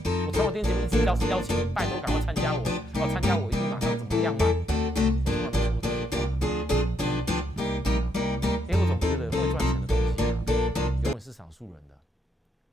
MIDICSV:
0, 0, Header, 1, 4, 480
1, 0, Start_track
1, 0, Key_signature, -2, "minor"
1, 0, Tempo, 289436
1, 1040, Time_signature, 4, 2, 24, 8
1, 18456, End_track
2, 0, Start_track
2, 0, Title_t, "Steel-string acoustic guitar"
2, 0, Program_c, 0, 25
2, 78, Note_on_c, 0, 53, 73
2, 79, Note_on_c, 0, 60, 72
2, 91, Note_on_c, 0, 63, 81
2, 97, Note_on_c, 0, 69, 89
2, 387, Note_off_c, 0, 53, 0
2, 388, Note_off_c, 0, 60, 0
2, 394, Note_off_c, 0, 63, 0
2, 397, Note_off_c, 0, 69, 0
2, 554, Note_on_c, 0, 53, 82
2, 564, Note_on_c, 0, 60, 90
2, 573, Note_on_c, 0, 63, 100
2, 590, Note_on_c, 0, 69, 98
2, 726, Note_off_c, 0, 53, 0
2, 731, Note_off_c, 0, 60, 0
2, 736, Note_off_c, 0, 63, 0
2, 744, Note_off_c, 0, 69, 0
2, 1056, Note_on_c, 0, 53, 71
2, 1061, Note_on_c, 0, 50, 62
2, 1064, Note_on_c, 0, 58, 70
2, 1076, Note_on_c, 0, 62, 71
2, 1078, Note_on_c, 0, 69, 82
2, 1356, Note_off_c, 0, 53, 0
2, 1358, Note_off_c, 0, 50, 0
2, 1360, Note_off_c, 0, 58, 0
2, 1366, Note_off_c, 0, 62, 0
2, 1367, Note_off_c, 0, 69, 0
2, 1525, Note_on_c, 0, 50, 88
2, 1540, Note_on_c, 0, 58, 84
2, 1541, Note_on_c, 0, 53, 84
2, 1541, Note_on_c, 0, 62, 81
2, 1541, Note_on_c, 0, 69, 88
2, 1691, Note_off_c, 0, 50, 0
2, 1699, Note_off_c, 0, 53, 0
2, 1699, Note_off_c, 0, 58, 0
2, 1699, Note_off_c, 0, 62, 0
2, 1700, Note_off_c, 0, 69, 0
2, 1992, Note_on_c, 0, 50, 70
2, 2005, Note_on_c, 0, 53, 74
2, 2007, Note_on_c, 0, 58, 76
2, 2016, Note_on_c, 0, 62, 76
2, 2019, Note_on_c, 0, 69, 77
2, 2304, Note_off_c, 0, 50, 0
2, 2310, Note_off_c, 0, 53, 0
2, 2312, Note_off_c, 0, 58, 0
2, 2316, Note_off_c, 0, 62, 0
2, 2318, Note_off_c, 0, 69, 0
2, 2470, Note_on_c, 0, 50, 94
2, 2481, Note_on_c, 0, 53, 94
2, 2489, Note_on_c, 0, 62, 88
2, 2491, Note_on_c, 0, 58, 92
2, 2492, Note_on_c, 0, 69, 105
2, 2643, Note_off_c, 0, 50, 0
2, 2649, Note_off_c, 0, 53, 0
2, 2653, Note_off_c, 0, 62, 0
2, 2654, Note_off_c, 0, 58, 0
2, 2654, Note_off_c, 0, 69, 0
2, 2968, Note_on_c, 0, 50, 72
2, 2974, Note_on_c, 0, 53, 71
2, 2980, Note_on_c, 0, 62, 73
2, 2982, Note_on_c, 0, 59, 75
2, 2985, Note_on_c, 0, 67, 71
2, 3272, Note_off_c, 0, 50, 0
2, 3275, Note_off_c, 0, 53, 0
2, 3278, Note_off_c, 0, 62, 0
2, 3279, Note_off_c, 0, 59, 0
2, 3280, Note_off_c, 0, 67, 0
2, 3433, Note_on_c, 0, 59, 79
2, 3435, Note_on_c, 0, 53, 76
2, 3437, Note_on_c, 0, 50, 83
2, 3450, Note_on_c, 0, 62, 86
2, 3450, Note_on_c, 0, 67, 85
2, 3605, Note_off_c, 0, 59, 0
2, 3606, Note_off_c, 0, 53, 0
2, 3607, Note_off_c, 0, 50, 0
2, 3614, Note_off_c, 0, 62, 0
2, 3614, Note_off_c, 0, 67, 0
2, 3910, Note_on_c, 0, 50, 73
2, 3920, Note_on_c, 0, 53, 76
2, 3923, Note_on_c, 0, 67, 81
2, 3924, Note_on_c, 0, 59, 78
2, 3934, Note_on_c, 0, 62, 84
2, 4223, Note_off_c, 0, 50, 0
2, 4228, Note_off_c, 0, 53, 0
2, 4229, Note_off_c, 0, 67, 0
2, 4230, Note_off_c, 0, 59, 0
2, 4235, Note_off_c, 0, 62, 0
2, 4393, Note_on_c, 0, 50, 76
2, 4411, Note_on_c, 0, 53, 90
2, 4412, Note_on_c, 0, 59, 83
2, 4413, Note_on_c, 0, 62, 100
2, 4420, Note_on_c, 0, 67, 97
2, 4565, Note_off_c, 0, 50, 0
2, 4574, Note_off_c, 0, 53, 0
2, 4574, Note_off_c, 0, 59, 0
2, 4575, Note_off_c, 0, 62, 0
2, 4579, Note_off_c, 0, 67, 0
2, 4883, Note_on_c, 0, 48, 69
2, 4894, Note_on_c, 0, 55, 65
2, 4897, Note_on_c, 0, 63, 65
2, 4897, Note_on_c, 0, 67, 75
2, 4898, Note_on_c, 0, 58, 68
2, 5189, Note_off_c, 0, 48, 0
2, 5195, Note_off_c, 0, 55, 0
2, 5196, Note_off_c, 0, 63, 0
2, 5196, Note_off_c, 0, 67, 0
2, 5197, Note_off_c, 0, 58, 0
2, 5351, Note_on_c, 0, 48, 93
2, 5359, Note_on_c, 0, 58, 81
2, 5360, Note_on_c, 0, 55, 94
2, 5372, Note_on_c, 0, 63, 86
2, 5372, Note_on_c, 0, 67, 94
2, 5524, Note_off_c, 0, 48, 0
2, 5528, Note_off_c, 0, 55, 0
2, 5528, Note_off_c, 0, 58, 0
2, 5534, Note_off_c, 0, 63, 0
2, 5534, Note_off_c, 0, 67, 0
2, 5837, Note_on_c, 0, 48, 70
2, 5843, Note_on_c, 0, 55, 75
2, 5854, Note_on_c, 0, 58, 73
2, 5858, Note_on_c, 0, 67, 84
2, 5860, Note_on_c, 0, 63, 74
2, 6146, Note_off_c, 0, 48, 0
2, 6149, Note_off_c, 0, 55, 0
2, 6154, Note_off_c, 0, 58, 0
2, 6157, Note_off_c, 0, 63, 0
2, 6157, Note_off_c, 0, 67, 0
2, 6318, Note_on_c, 0, 48, 87
2, 6334, Note_on_c, 0, 58, 89
2, 6339, Note_on_c, 0, 55, 92
2, 6343, Note_on_c, 0, 63, 89
2, 6353, Note_on_c, 0, 67, 97
2, 6487, Note_off_c, 0, 48, 0
2, 6495, Note_off_c, 0, 58, 0
2, 6498, Note_off_c, 0, 55, 0
2, 6500, Note_off_c, 0, 63, 0
2, 6505, Note_off_c, 0, 67, 0
2, 6807, Note_on_c, 0, 52, 68
2, 6816, Note_on_c, 0, 55, 63
2, 6816, Note_on_c, 0, 64, 73
2, 6822, Note_on_c, 0, 60, 71
2, 6828, Note_on_c, 0, 69, 74
2, 7111, Note_off_c, 0, 52, 0
2, 7115, Note_off_c, 0, 55, 0
2, 7116, Note_off_c, 0, 64, 0
2, 7119, Note_off_c, 0, 60, 0
2, 7121, Note_off_c, 0, 69, 0
2, 7286, Note_on_c, 0, 52, 85
2, 7288, Note_on_c, 0, 60, 81
2, 7288, Note_on_c, 0, 64, 90
2, 7290, Note_on_c, 0, 55, 87
2, 7298, Note_on_c, 0, 69, 94
2, 7451, Note_off_c, 0, 52, 0
2, 7452, Note_off_c, 0, 60, 0
2, 7452, Note_off_c, 0, 64, 0
2, 7453, Note_off_c, 0, 55, 0
2, 7457, Note_off_c, 0, 69, 0
2, 7767, Note_on_c, 0, 50, 80
2, 7774, Note_on_c, 0, 66, 78
2, 7777, Note_on_c, 0, 57, 80
2, 7779, Note_on_c, 0, 60, 87
2, 7783, Note_on_c, 0, 69, 80
2, 8071, Note_off_c, 0, 50, 0
2, 8075, Note_off_c, 0, 66, 0
2, 8076, Note_off_c, 0, 57, 0
2, 8077, Note_off_c, 0, 60, 0
2, 8079, Note_off_c, 0, 69, 0
2, 8217, Note_on_c, 0, 50, 90
2, 8229, Note_on_c, 0, 57, 97
2, 8237, Note_on_c, 0, 66, 105
2, 8238, Note_on_c, 0, 69, 93
2, 8243, Note_on_c, 0, 60, 101
2, 8397, Note_off_c, 0, 50, 0
2, 8403, Note_off_c, 0, 57, 0
2, 8407, Note_off_c, 0, 66, 0
2, 8407, Note_off_c, 0, 69, 0
2, 8410, Note_off_c, 0, 60, 0
2, 8726, Note_on_c, 0, 50, 74
2, 8731, Note_on_c, 0, 58, 72
2, 8738, Note_on_c, 0, 53, 76
2, 8739, Note_on_c, 0, 67, 74
2, 8741, Note_on_c, 0, 62, 79
2, 9030, Note_off_c, 0, 50, 0
2, 9033, Note_off_c, 0, 58, 0
2, 9036, Note_off_c, 0, 53, 0
2, 9037, Note_off_c, 0, 67, 0
2, 9038, Note_off_c, 0, 62, 0
2, 9173, Note_on_c, 0, 50, 87
2, 9186, Note_on_c, 0, 53, 83
2, 9195, Note_on_c, 0, 58, 89
2, 9197, Note_on_c, 0, 62, 92
2, 9199, Note_on_c, 0, 67, 93
2, 9354, Note_off_c, 0, 50, 0
2, 9361, Note_off_c, 0, 53, 0
2, 9365, Note_off_c, 0, 58, 0
2, 9366, Note_off_c, 0, 62, 0
2, 9367, Note_off_c, 0, 67, 0
2, 9669, Note_on_c, 0, 53, 73
2, 9673, Note_on_c, 0, 50, 85
2, 9677, Note_on_c, 0, 58, 82
2, 9686, Note_on_c, 0, 67, 87
2, 9691, Note_on_c, 0, 62, 81
2, 9982, Note_off_c, 0, 53, 0
2, 9984, Note_off_c, 0, 50, 0
2, 9986, Note_off_c, 0, 58, 0
2, 9990, Note_off_c, 0, 67, 0
2, 9993, Note_off_c, 0, 62, 0
2, 10143, Note_on_c, 0, 50, 90
2, 10150, Note_on_c, 0, 53, 90
2, 10153, Note_on_c, 0, 58, 98
2, 10160, Note_on_c, 0, 62, 96
2, 10165, Note_on_c, 0, 67, 101
2, 10319, Note_off_c, 0, 50, 0
2, 10323, Note_off_c, 0, 53, 0
2, 10324, Note_off_c, 0, 58, 0
2, 10328, Note_off_c, 0, 62, 0
2, 10331, Note_off_c, 0, 67, 0
2, 10632, Note_on_c, 0, 50, 68
2, 10639, Note_on_c, 0, 53, 80
2, 10644, Note_on_c, 0, 60, 71
2, 10652, Note_on_c, 0, 68, 76
2, 10658, Note_on_c, 0, 62, 73
2, 10943, Note_off_c, 0, 50, 0
2, 10947, Note_off_c, 0, 53, 0
2, 10949, Note_off_c, 0, 60, 0
2, 10953, Note_off_c, 0, 68, 0
2, 10956, Note_off_c, 0, 62, 0
2, 11097, Note_on_c, 0, 50, 90
2, 11101, Note_on_c, 0, 60, 84
2, 11104, Note_on_c, 0, 53, 82
2, 11113, Note_on_c, 0, 62, 97
2, 11115, Note_on_c, 0, 68, 96
2, 11276, Note_off_c, 0, 50, 0
2, 11278, Note_off_c, 0, 60, 0
2, 11279, Note_off_c, 0, 53, 0
2, 11284, Note_off_c, 0, 62, 0
2, 11285, Note_off_c, 0, 68, 0
2, 11586, Note_on_c, 0, 50, 72
2, 11596, Note_on_c, 0, 53, 82
2, 11604, Note_on_c, 0, 59, 79
2, 11610, Note_on_c, 0, 67, 89
2, 11614, Note_on_c, 0, 62, 85
2, 11900, Note_off_c, 0, 50, 0
2, 11905, Note_off_c, 0, 53, 0
2, 11909, Note_off_c, 0, 59, 0
2, 11912, Note_off_c, 0, 67, 0
2, 11914, Note_off_c, 0, 62, 0
2, 12062, Note_on_c, 0, 50, 96
2, 12067, Note_on_c, 0, 59, 104
2, 12070, Note_on_c, 0, 53, 98
2, 12076, Note_on_c, 0, 62, 92
2, 12084, Note_on_c, 0, 67, 107
2, 12239, Note_off_c, 0, 50, 0
2, 12241, Note_off_c, 0, 59, 0
2, 12243, Note_off_c, 0, 53, 0
2, 12245, Note_off_c, 0, 62, 0
2, 12250, Note_off_c, 0, 67, 0
2, 12562, Note_on_c, 0, 48, 57
2, 12569, Note_on_c, 0, 55, 58
2, 12576, Note_on_c, 0, 67, 72
2, 12579, Note_on_c, 0, 63, 74
2, 12584, Note_on_c, 0, 58, 65
2, 12868, Note_off_c, 0, 48, 0
2, 12871, Note_off_c, 0, 55, 0
2, 12875, Note_off_c, 0, 67, 0
2, 12876, Note_off_c, 0, 63, 0
2, 12879, Note_off_c, 0, 58, 0
2, 13015, Note_on_c, 0, 48, 81
2, 13029, Note_on_c, 0, 58, 89
2, 13033, Note_on_c, 0, 55, 74
2, 13034, Note_on_c, 0, 67, 85
2, 13040, Note_on_c, 0, 63, 81
2, 13195, Note_off_c, 0, 48, 0
2, 13202, Note_off_c, 0, 58, 0
2, 13204, Note_off_c, 0, 55, 0
2, 13205, Note_off_c, 0, 67, 0
2, 13208, Note_off_c, 0, 63, 0
2, 13506, Note_on_c, 0, 55, 73
2, 13509, Note_on_c, 0, 48, 67
2, 13525, Note_on_c, 0, 58, 78
2, 13526, Note_on_c, 0, 67, 79
2, 13530, Note_on_c, 0, 63, 76
2, 13820, Note_off_c, 0, 55, 0
2, 13821, Note_off_c, 0, 48, 0
2, 13830, Note_off_c, 0, 58, 0
2, 13830, Note_off_c, 0, 67, 0
2, 13832, Note_off_c, 0, 63, 0
2, 13967, Note_on_c, 0, 48, 85
2, 13981, Note_on_c, 0, 55, 89
2, 13983, Note_on_c, 0, 58, 89
2, 13991, Note_on_c, 0, 63, 86
2, 13993, Note_on_c, 0, 67, 89
2, 14151, Note_off_c, 0, 48, 0
2, 14158, Note_off_c, 0, 55, 0
2, 14159, Note_off_c, 0, 58, 0
2, 14163, Note_off_c, 0, 63, 0
2, 14164, Note_off_c, 0, 67, 0
2, 14470, Note_on_c, 0, 60, 67
2, 14471, Note_on_c, 0, 53, 65
2, 14487, Note_on_c, 0, 63, 66
2, 14489, Note_on_c, 0, 69, 66
2, 14782, Note_off_c, 0, 53, 0
2, 14782, Note_off_c, 0, 60, 0
2, 14791, Note_off_c, 0, 63, 0
2, 14791, Note_off_c, 0, 69, 0
2, 14948, Note_on_c, 0, 53, 82
2, 14956, Note_on_c, 0, 60, 82
2, 14965, Note_on_c, 0, 63, 85
2, 14969, Note_on_c, 0, 69, 81
2, 15122, Note_off_c, 0, 53, 0
2, 15126, Note_off_c, 0, 60, 0
2, 15131, Note_off_c, 0, 63, 0
2, 15132, Note_off_c, 0, 69, 0
2, 15458, Note_on_c, 0, 53, 69
2, 15460, Note_on_c, 0, 60, 76
2, 15473, Note_on_c, 0, 69, 73
2, 15474, Note_on_c, 0, 63, 80
2, 15756, Note_off_c, 0, 53, 0
2, 15757, Note_off_c, 0, 60, 0
2, 15763, Note_off_c, 0, 69, 0
2, 15764, Note_off_c, 0, 63, 0
2, 15911, Note_on_c, 0, 53, 87
2, 15915, Note_on_c, 0, 63, 94
2, 15916, Note_on_c, 0, 60, 91
2, 15924, Note_on_c, 0, 69, 102
2, 16083, Note_off_c, 0, 53, 0
2, 16085, Note_off_c, 0, 63, 0
2, 16086, Note_off_c, 0, 60, 0
2, 16090, Note_off_c, 0, 69, 0
2, 16395, Note_on_c, 0, 50, 70
2, 16400, Note_on_c, 0, 53, 72
2, 16415, Note_on_c, 0, 58, 68
2, 16415, Note_on_c, 0, 69, 72
2, 16420, Note_on_c, 0, 62, 73
2, 16705, Note_off_c, 0, 50, 0
2, 16707, Note_off_c, 0, 53, 0
2, 16715, Note_off_c, 0, 58, 0
2, 16715, Note_off_c, 0, 69, 0
2, 16717, Note_off_c, 0, 62, 0
2, 16883, Note_on_c, 0, 50, 84
2, 16884, Note_on_c, 0, 53, 93
2, 16899, Note_on_c, 0, 58, 86
2, 16900, Note_on_c, 0, 69, 89
2, 16905, Note_on_c, 0, 62, 82
2, 17049, Note_off_c, 0, 50, 0
2, 17050, Note_off_c, 0, 53, 0
2, 17057, Note_off_c, 0, 58, 0
2, 17058, Note_off_c, 0, 69, 0
2, 17060, Note_off_c, 0, 62, 0
2, 17369, Note_on_c, 0, 58, 76
2, 17372, Note_on_c, 0, 50, 73
2, 17372, Note_on_c, 0, 53, 77
2, 17384, Note_on_c, 0, 62, 80
2, 17388, Note_on_c, 0, 69, 80
2, 17672, Note_off_c, 0, 58, 0
2, 17673, Note_off_c, 0, 50, 0
2, 17673, Note_off_c, 0, 53, 0
2, 17679, Note_off_c, 0, 62, 0
2, 17681, Note_off_c, 0, 69, 0
2, 17833, Note_on_c, 0, 50, 84
2, 17835, Note_on_c, 0, 53, 84
2, 17837, Note_on_c, 0, 58, 88
2, 17843, Note_on_c, 0, 62, 95
2, 17852, Note_on_c, 0, 69, 87
2, 18004, Note_off_c, 0, 50, 0
2, 18005, Note_off_c, 0, 53, 0
2, 18006, Note_off_c, 0, 58, 0
2, 18009, Note_off_c, 0, 62, 0
2, 18014, Note_off_c, 0, 69, 0
2, 18319, Note_on_c, 0, 50, 67
2, 18326, Note_on_c, 0, 60, 72
2, 18327, Note_on_c, 0, 53, 70
2, 18334, Note_on_c, 0, 62, 71
2, 18341, Note_on_c, 0, 68, 70
2, 18456, Note_off_c, 0, 50, 0
2, 18456, Note_off_c, 0, 53, 0
2, 18456, Note_off_c, 0, 60, 0
2, 18456, Note_off_c, 0, 62, 0
2, 18456, Note_off_c, 0, 68, 0
2, 18456, End_track
3, 0, Start_track
3, 0, Title_t, "Upright bass"
3, 0, Program_c, 1, 32
3, 86, Note_on_c, 1, 41, 87
3, 548, Note_off_c, 1, 41, 0
3, 559, Note_on_c, 1, 36, 91
3, 811, Note_off_c, 1, 36, 0
3, 1028, Note_on_c, 1, 34, 83
3, 1499, Note_off_c, 1, 34, 0
3, 1523, Note_on_c, 1, 33, 96
3, 1986, Note_off_c, 1, 33, 0
3, 1998, Note_on_c, 1, 31, 86
3, 2464, Note_off_c, 1, 31, 0
3, 2476, Note_on_c, 1, 29, 86
3, 2943, Note_off_c, 1, 29, 0
3, 2957, Note_on_c, 1, 31, 81
3, 3210, Note_off_c, 1, 31, 0
3, 3430, Note_on_c, 1, 33, 90
3, 3899, Note_off_c, 1, 33, 0
3, 3923, Note_on_c, 1, 35, 88
3, 4386, Note_off_c, 1, 35, 0
3, 4404, Note_on_c, 1, 38, 86
3, 4863, Note_off_c, 1, 38, 0
3, 4873, Note_on_c, 1, 36, 84
3, 5341, Note_off_c, 1, 36, 0
3, 5354, Note_on_c, 1, 43, 96
3, 5821, Note_off_c, 1, 43, 0
3, 5839, Note_on_c, 1, 48, 88
3, 6304, Note_off_c, 1, 48, 0
3, 6339, Note_on_c, 1, 46, 92
3, 6790, Note_off_c, 1, 46, 0
3, 6800, Note_on_c, 1, 45, 89
3, 7264, Note_off_c, 1, 45, 0
3, 7288, Note_on_c, 1, 40, 101
3, 7749, Note_off_c, 1, 40, 0
3, 7766, Note_on_c, 1, 38, 91
3, 8213, Note_off_c, 1, 38, 0
3, 8223, Note_on_c, 1, 36, 92
3, 8696, Note_off_c, 1, 36, 0
3, 8720, Note_on_c, 1, 31, 82
3, 8971, Note_off_c, 1, 31, 0
3, 9169, Note_on_c, 1, 33, 105
3, 9648, Note_off_c, 1, 33, 0
3, 9661, Note_on_c, 1, 34, 88
3, 10134, Note_off_c, 1, 34, 0
3, 10155, Note_on_c, 1, 36, 92
3, 10622, Note_off_c, 1, 36, 0
3, 10637, Note_on_c, 1, 38, 90
3, 11103, Note_off_c, 1, 38, 0
3, 11117, Note_on_c, 1, 34, 100
3, 11582, Note_off_c, 1, 34, 0
3, 11598, Note_on_c, 1, 35, 91
3, 12063, Note_off_c, 1, 35, 0
3, 12073, Note_on_c, 1, 37, 99
3, 12529, Note_off_c, 1, 37, 0
3, 12539, Note_on_c, 1, 36, 83
3, 13010, Note_off_c, 1, 36, 0
3, 13020, Note_on_c, 1, 34, 85
3, 13494, Note_off_c, 1, 34, 0
3, 13507, Note_on_c, 1, 36, 80
3, 13977, Note_off_c, 1, 36, 0
3, 13991, Note_on_c, 1, 38, 88
3, 14450, Note_off_c, 1, 38, 0
3, 14460, Note_on_c, 1, 41, 87
3, 14934, Note_off_c, 1, 41, 0
3, 14948, Note_on_c, 1, 39, 92
3, 15411, Note_off_c, 1, 39, 0
3, 15421, Note_on_c, 1, 36, 88
3, 15894, Note_off_c, 1, 36, 0
3, 15936, Note_on_c, 1, 35, 89
3, 16392, Note_off_c, 1, 35, 0
3, 16410, Note_on_c, 1, 34, 87
3, 16869, Note_off_c, 1, 34, 0
3, 16891, Note_on_c, 1, 33, 100
3, 17347, Note_off_c, 1, 33, 0
3, 17356, Note_on_c, 1, 34, 89
3, 17822, Note_off_c, 1, 34, 0
3, 17837, Note_on_c, 1, 36, 93
3, 18302, Note_off_c, 1, 36, 0
3, 18324, Note_on_c, 1, 38, 86
3, 18456, Note_off_c, 1, 38, 0
3, 18456, End_track
4, 0, Start_track
4, 0, Title_t, "Muted upright bass strokes"
4, 834, Note_on_c, 9, 29, 41
4, 1000, Note_off_c, 9, 29, 0
4, 8984, Note_on_c, 9, 29, 42
4, 9150, Note_off_c, 9, 29, 0
4, 18456, End_track
0, 0, End_of_file